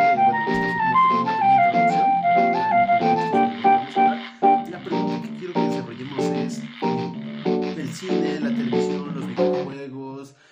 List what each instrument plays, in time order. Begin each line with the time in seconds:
Already playing: flute F5
0.15 fingered electric bass D2, flute G5, high conga, long guiro
0.32 flute A#5
0.46 fingered electric bass A#1, nylon-string guitar D4 G4 A#4, flute A#5, high conga, short guiro
0.62 short guiro
0.78 fingered electric bass F1, flute A5, high conga, long guiro
0.94 flute C6
1.10 nylon-string guitar C4 F4 A4, high conga, short guiro
1.25 flute A5, short guiro
1.41 fingered electric bass C2, flute G5, high conga, long guiro
1.58 flute F5
1.73 fingered electric bass A1, nylon-string guitar C4 F4 A4, flute F5, high conga, low conga, short guiro
1.89 flute G5, low conga, short guiro
2.05 fingered electric bass F1, high conga, long guiro
2.22 flute F5
2.35 nylon-string guitar C4 F4 G4, high conga, short guiro
2.53 flute A5, short guiro
2.69 fingered electric bass C2, flute F5, high conga, long guiro
2.87 flute F5
3.00 fingered electric bass A1, nylon-string guitar C4 F4 A4, flute G5, high conga, short guiro
3.16 flute A5, short guiro
3.33 fingered electric bass G1, nylon-string guitar A#3 D4 G4, flute G5, high conga, long guiro
3.64 fingered electric bass G1, nylon-string guitar A#3 D4 G4, flute G5, high conga, long guiro
3.95 fingered electric bass G1, nylon-string guitar A#3 D4 G4, flute G5, high conga, long guiro
4.42 fingered electric bass G1, nylon-string guitar A#3 D4 G4, flute G5, high conga, long guiro
4.59 fingered electric bass G1, long guiro
4.91 fingered electric bass A#1, nylon-string guitar D4 G4 A#4, high conga, short guiro
5.07 high conga, short guiro
5.22 fingered electric bass D2, long guiro
5.55 fingered electric bass A#1, nylon-string guitar D4 G4 A#4, high conga, short guiro
5.71 short guiro
5.86 fingered electric bass G1, long guiro
6.18 fingered electric bass A#1, nylon-string guitar D4 G4 A4, high conga, short guiro
6.35 high conga, short guiro
6.51 fingered electric bass D2, long guiro
6.82 fingered electric bass A#1, nylon-string guitar D4 G4 A#4, high conga, short guiro
6.98 short guiro
7.14 fingered electric bass D2, long guiro
7.45 fingered electric bass F#2, nylon-string guitar D4 F#4 A4, high conga, short guiro
7.62 short guiro
7.77 fingered electric bass A1, long guiro
8.09 fingered electric bass F#2, nylon-string guitar D4 F#4 A4, high conga, short guiro
8.25 short guiro
8.41 fingered electric bass D2, high conga, long guiro
8.57 high conga
8.72 fingered electric bass F#2, nylon-string guitar D4 F#4 A4, short guiro
8.89 low conga, short guiro
9.05 fingered electric bass A1, low conga, long guiro
9.21 low conga
9.37 fingered electric bass F#2, nylon-string guitar D4 F#4 C5, low conga, short guiro
9.53 low conga, short guiro
9.68 fingered electric bass G1, long guiro